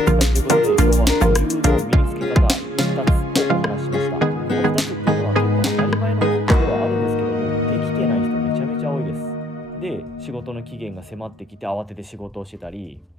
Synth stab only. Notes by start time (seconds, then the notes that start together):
0.07 D3 F3 A#3 F4
0.50 D3 F3 A#3 F4
0.78 D3 F3 A#3 F4
1.21 D3 F3 A#3 F4
1.64 D3 F3 A#3 F4
1.92 C#3 F3 G#3 F4
2.35 C#3 F3 G#3 F4
2.78 C#3 F3 G#3 F4
3.07 C#3 F3 G#3 F4
3.50 C#3 F3 G#3 F4
4.21 D#3 G#3 B3 G#4
4.64 D#3 G#3 B3 G#4
5.07 D#3 G#3 B3 G#4
5.35 D#3 G#3 B3 G#4
5.78 D#3 G#3 B3 G#4
6.21 D#3 G#3 B3 G#4
6.49 D#3 F#3 A#3 F#4